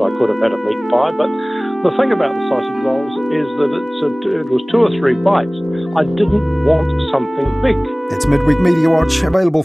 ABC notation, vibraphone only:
X:1
M:4/4
L:1/8
Q:"Swing 16ths" 1/4=77
K:Gmix
V:1 name="Vibraphone"
[A,CEF]3 [A,CDF]2 [A,CDF]2 [B,DEG]- | [B,DEG]2 z2 [F,CEGA] [F,CEGBc]2 [F,CEGc] | [CEFA]3 [B,CDFA]2 [B,CDFB]2 [CDEG] |]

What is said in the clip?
I could have had a meat pie, but the thing about the sausage rolls is that it's a, it was two or three bites. I didn't want something big. It's Midweek Media Watch, available